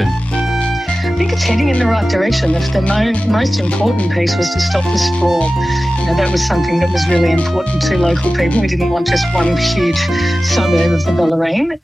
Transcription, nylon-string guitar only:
X:1
M:4/4
L:1/16
Q:"Swing 16ths" 1/4=106
K:F
V:1 name="Nylon-string guitar"
z2 [DFB] [DFB]2 z2 [DFB]2 z [DFB] [DFB]2 z [DFB]2 | z2 [CEG] [CEG]2 z2 [CEB]2 z [CEG] [CEB]2 z [CEA]2 | z2 [A,CF] [A,CF]2 z2 [A,CF]2 z [A,CF] [A,CF]2 z [A,CF]2 | z2 [A,CF] [A,CF]2 z2 [A,C_E]2 z [A,CF] [A,CD]2 z [A,CF]2 |
z2 [B,DF] [B,DF]2 z2 [B,DF]2 z [B,DF] [B,DF]2 z [B,DF]2 |]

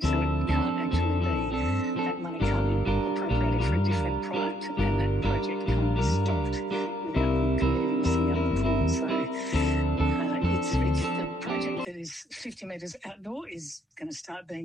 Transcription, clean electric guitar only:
X:1
M:4/4
L:1/16
Q:1/4=101
K:Gdor
V:1 name="Clean electric guitar"
[F,CDA]3 [F,CDA]3 [F,CDA]2 [F,CDA]2 [F,CDA]3 [F,CDA] z2 | [G,DFB]3 [G,DFB]3 [G,DFB]2 [G,DFB]2 [G,DFB]3 [G,DFB] z2 | [G,DFB]3 [G,DFB]3 [G,DFB]2 [G,DFB]2 [G,DFB]3 [G,DFB] z2 | [G,CEB]3 [G,CEB]3 [G,CEB]2 [G,CEB]2 [G,CEB]3 [G,CEB] z2 |
[F,CDA]3 [F,CDA]3 [F,CDA]2 [F,CDA]2 [F,CDA] z2 [F,CDG]2 [F,CDc] |]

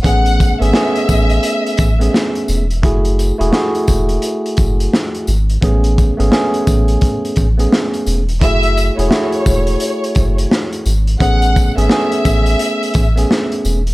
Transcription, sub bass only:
X:1
M:4/4
L:1/16
Q:"Swing 16ths" 1/4=86
K:A
V:1 name="Sub bass" clef=bass
A,,,3 G,,, z2 A,,,2 z2 A,,,2 z2 E,,,2 | F,,,3 E,,, z2 E,,,2 z2 F,,,2 z2 G,,,2 | A,,,3 G,,, z2 A,,,2 z2 A,,,2 z2 E,,,2 | F,,,3 E,,, z2 E,,,2 z2 F,,,2 z2 G,,,2 |
A,,,3 G,,, z2 A,,,2 z2 A,,,2 z2 E,,,2 |]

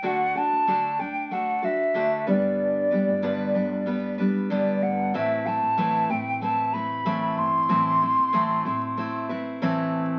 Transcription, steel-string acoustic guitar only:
X:1
M:4/4
L:1/8
Q:"Swing 16ths" 1/4=94
K:Ador
V:1 name="Steel-string acoustic guitar"
[D,A,DFA] [DFA] [D,A,DFA] [DA] [A,DFA] [DFA] [D,A,DFA] [G,,D,G,B,DB]- | [G,,D,G,B,DB] [G,B,DB] [G,,D,G,B,DB] [G,B,DB] [G,B,DB] [G,B,DB] [G,,D,G,B,DB]2 | [A,,E,A,CEB] [A,CEB] [A,,E,A,CEB] [A,CEB] [A,CEB] [A,CEB] [A,,E,A,CE]2 | [A,,E,A,CE] [A,CE] [A,,E,A,CE] [A,CE] [A,CE] [A,CEB] [A,,E,A,CEB]2 |]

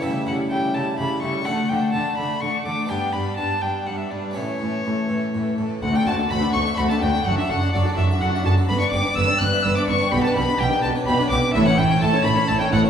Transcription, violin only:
X:1
M:3/4
L:1/16
Q:1/4=126
K:D
V:1 name="Violin"
e2 f2 g2 a2 b2 c'2 | f2 g2 a2 b2 c'2 d'2 | g2 b2 a2 g2 f e d2 | c8- c2 z2 |
f g a2 b2 c'2 b a g2 | f e f2 d2 e2 f2 a2 | b c' d'2 e'2 f'2 e' d' c'2 | b a b2 g2 a2 b2 d'2 |
e f g2 a2 b2 a g f2 |]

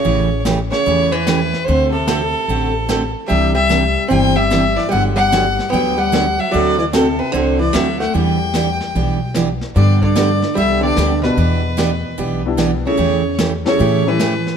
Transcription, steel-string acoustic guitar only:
X:1
M:4/4
L:1/8
Q:"Swing" 1/4=148
K:G
V:1 name="Steel-string acoustic guitar"
[^C,E,A,^CG] z [C,E,A,CG] z [C,E,A,CG] z [C,E,A,CG] z | [D,A,CFA] z [D,A,CFA] z [D,A,CFA] z [D,A,CFA] z | [C,E,DG] z [C,E,DG] z [C,E,DG] z [C,E,DG] z | [D,F,B,DG] z [D,F,B,DG] z [D,F,B,DG] z [D,F,B,DG] z |
[D,A,CFA] z [D,A,CFA] z [D,A,CFA] z [D,A,CFA] z | [E,B,DG] z [E,B,DG] z [E,B,DG] z [E,B,DG] z | [D,G,B,DG] z [D,G,B,DG] z [D,G,B,DG] z [D,G,B,DG] z | [E,B,DG] z [E,B,DG] z [E,B,DG] z [E,B,DG] z |
[E,A,^CG] z [E,A,CG] z [E,A,CG] z [E,A,CG] z |]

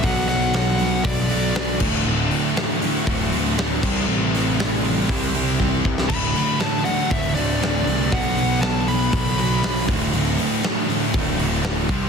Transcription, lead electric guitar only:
X:1
M:4/4
L:1/8
Q:1/4=119
K:Dmix
V:1 name="Lead electric guitar"
f f3 d3 z | z8 | z8 | b2 a f e d3 |
f2 a b4 z | z8 |]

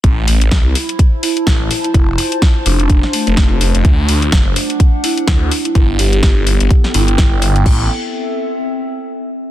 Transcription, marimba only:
X:1
M:4/4
L:1/16
Q:"Swing 16ths" 1/4=126
K:Am
V:1 name="Marimba"
z8 z2 E2 z3 E | E z4 z D D z2 A, A,4- A, | z8 z2 E2 z3 E | z2 G G z6 E6 |
z16 |]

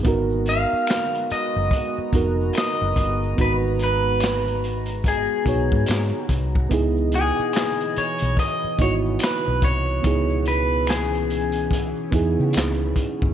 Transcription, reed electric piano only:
X:1
M:4/4
L:1/16
Q:"Swing 16ths" 1/4=72
K:Ab
V:1 name="Reed electric piano"
[_CE_GB]6 z4 [CEGB]4- [CEGB] z | [_CE_G_c]6 z4 [CEGd]4- [CEGd] z | [_CE_FA]6 z4 [CEF_G]4- [CEFG] z | [_CE_FA]6 z4 [CEFA]4- [CEFA] z |]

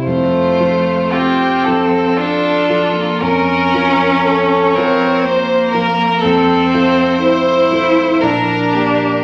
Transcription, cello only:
X:1
M:3/4
L:1/16
Q:1/4=58
K:F
V:1 name="Cello"
A,4 C4 D3 B, | _D6 C2 B,4 | C4 E4 D4 |]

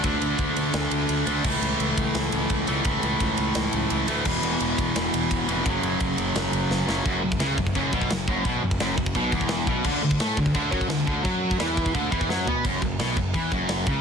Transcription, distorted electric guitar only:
X:1
M:4/4
L:1/8
Q:1/4=172
K:F#m
V:1 name="Distorted electric guitar" clef=bass
[D,A,D]6- [D,A,D] [D,A,D] | [A,,E,A,]6- [A,,E,A,] [A,,E,A,] | [A,,E,A,]6- [A,,E,A,] [A,,E,A,] | [E,,B,,E,]6- [E,,B,,E,] [E,,B,,E,] |
[F,,C,F,]6- [F,,C,F,] [F,,C,F,] | F,, F,, C, F,, F,, B,, F,, F,, | B,, F,, F,, F,, B,, E,,2 B,, | D, D, A, D, D, F, D, D, |
F,2 E,2 D, E, F, B, | F,, F,, B,, F,, E, F,,2 C, |]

